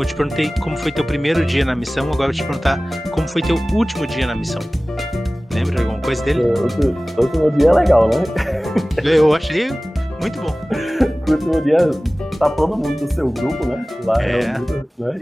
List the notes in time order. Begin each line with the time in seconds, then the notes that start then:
Already playing: F4 A4 D5
0.03 A4 D5, kick, closed hi-hat
0.17 A1
0.30 F4 A4 D5 F5, closed hi-hat, low conga
0.39 F5
0.44 F5, cross-stick, closed hi-hat, high conga
0.54 A#1 F5, kick, closed hi-hat
0.62 F5
0.69 F4 A#4 D5 F5
0.75 F5
0.82 F5, cross-stick, closed hi-hat
0.95 A#2 F4 A#4 D5, closed hi-hat, high conga
1.08 kick, closed hi-hat
1.34 F2 F4 A#4 C5 D5 E5, cross-stick, closed hi-hat, low conga
1.48 cross-stick, closed hi-hat
1.61 C2, kick, closed hi-hat
1.75 high conga
1.86 E4 G4 C5, cross-stick, closed hi-hat
2.00 E4 G4 C5, closed hi-hat, low conga
2.13 kick, closed hi-hat
2.26 E2
2.38 E4 G4 C5 D5 F5, closed hi-hat, low conga
2.53 cross-stick, closed hi-hat, high conga
2.65 F2 E5 G5, kick, closed hi-hat
2.78 F4 A4 C5
2.91 D5 F5, cross-stick, closed hi-hat
3.04 F3 F4 A4 D5, closed hi-hat, high conga
3.17 C5 E5, kick, closed hi-hat
3.42 C2 F4 A4 C5 F5 A5, cross-stick, closed hi-hat, low conga
3.50 A5
3.56 A5, cross-stick, closed hi-hat
3.64 A5
3.69 D2 A5, kick, closed hi-hat
3.80 A5, high conga
3.86 A5
3.94 F4 A4 D5 A5, cross-stick, closed hi-hat
4.01 A5
4.08 F4 A4 D5 A5, closed hi-hat, low conga
4.15 A5
4.21 A5, kick, closed hi-hat
4.29 A5
4.34 A1
4.47 F4 A4 D5, closed hi-hat, low conga
4.61 cross-stick, closed hi-hat
4.73 A#1, kick, closed hi-hat
4.87 F4 A#4 D5
4.97 D5 F5, cross-stick, closed hi-hat
5.13 A#2 F4 A#4 D5, closed hi-hat, high conga
5.25 kick, closed hi-hat
5.50 F2 F4 A#4 D5, cross-stick, closed hi-hat, low conga
5.65 cross-stick, closed hi-hat
5.76 C2 C5 E5, kick, closed hi-hat
6.03 E4 G4 C5 E5, cross-stick, closed hi-hat
6.11 E5
6.16 E4 G4 C5 E5, closed hi-hat, low conga
6.27 E5, kick, closed hi-hat
6.35 E5
6.42 G2 E5
6.49 E5
6.56 E4 G4 C5 E5, closed hi-hat, low conga
6.63 E5
6.69 E5, cross-stick, closed hi-hat, high conga
6.79 F2 E5, kick, closed hi-hat
6.85 E5
6.93 F4 A4 C5 E5
6.99 E5
7.06 E5, cross-stick, closed hi-hat
7.14 E5
7.21 F3 F4 A4 C5 E5, closed hi-hat, high conga
7.29 E5
7.34 E5, kick, closed hi-hat
7.45 E5
7.53 E5
7.59 C2 F4 A4 C5 E5, cross-stick, closed hi-hat, high conga, low conga
7.67 E5
7.73 E5, closed hi-hat
7.84 D2 E5, kick, closed hi-hat
7.91 E5
7.99 E5, high conga
8.06 E5
8.12 F4 A4 D5 E5, cross-stick, closed hi-hat
8.25 F4 A4 D5, closed hi-hat, low conga
8.38 C2, kick, closed hi-hat
8.51 G2
8.63 E4 G4 A4 C5, closed hi-hat, high conga, low conga
8.78 cross-stick, closed hi-hat, high conga
8.91 D2, kick, crash
9.17 F4 A4 C5 D5, cross-stick, closed hi-hat, high conga, low conga
9.31 D2 F4 A4 D5, closed hi-hat, high conga
9.43 D5, kick, closed hi-hat
9.69 F4 A4 D5 F5, closed hi-hat, low conga
9.82 closed hi-hat, high conga
9.96 C2 E5, kick, closed hi-hat
10.10 E4 G4 C5
10.20 A1 E5, cross-stick, closed hi-hat, high conga
10.29 E5
10.35 E4 G4 C5 E5, closed hi-hat
10.44 E5
10.48 E5, kick, closed hi-hat
10.59 E5, high conga
10.74 E4 G4 C5 D5, closed hi-hat, low conga
10.88 closed hi-hat
11.00 C2 D5, kick, closed hi-hat
11.27 F4 A4 C5, cross-stick, closed hi-hat, high conga, low conga
11.40 C2 F4 A4 C5, closed hi-hat, high conga
11.52 C5, kick, closed hi-hat
11.79 F4 A4 C5, closed hi-hat, low conga
11.92 closed hi-hat, high conga
12.06 G1, kick, closed hi-hat
12.19 G4 A#4 D5
12.31 F1, cross-stick, closed hi-hat, high conga
12.45 G4 A#4 D5, closed hi-hat
12.58 kick, closed hi-hat
12.72 high conga
12.84 G4 A#4 D5, closed hi-hat, low conga
12.98 closed hi-hat
13.10 D2, kick, closed hi-hat
13.36 F4 A4 D5 F5, cross-stick, closed hi-hat, high conga, low conga
13.46 F5
13.50 D2 F4 A4 D5 F5, closed hi-hat, high conga
13.60 F5, kick, closed hi-hat
13.66 F5
13.74 F5
13.88 F4 A4 D5 E5, closed hi-hat
14.02 closed hi-hat, high conga
14.14 C2, kick, closed hi-hat
14.29 E4 G4 C5
14.41 A#1, cross-stick, closed hi-hat, high conga
14.55 E4 G4 C5, closed hi-hat
14.68 D5, kick, closed hi-hat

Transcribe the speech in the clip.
Eu te perguntei como foi teu primeiro dia na missão, agora eu vou te perguntar como foi teu último dia na missão. Lembra alguma coisa dele? É, o último dia é legal, né? Eu achei muito bom. o último dia tá todo mundo do seu grupo, né? Lá é. reunido, né?